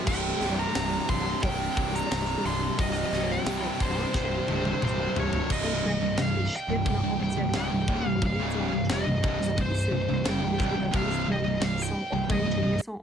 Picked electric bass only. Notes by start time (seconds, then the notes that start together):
0.07 C1
0.41 C1
0.76 C1
1.09 C1
1.43 C1
1.77 C1
2.11 C1
2.45 C1
2.79 C1
3.13 C1
3.46 C2
3.80 C1
4.15 C1
4.48 C1
4.83 C1
5.16 C1
5.50 C1
5.84 C1
6.01 C1
6.17 C1
6.68 C1
6.86 C1
7.03 C1
7.20 C1
7.37 C1
7.54 C#1
7.71 C1
7.88 D#1
8.05 C1
8.22 C1
8.38 C#1
8.73 C1
8.90 F1
9.07 C1
9.24 C1
9.41 C1
9.58 C1
9.92 C1
10.09 C1
10.25 F#1
10.43 C1
10.60 C1
10.78 C1
10.94 C1
11.28 C1
11.45 C1
11.62 C1
12.13 C1
12.30 C1
12.47 C1
12.64 C1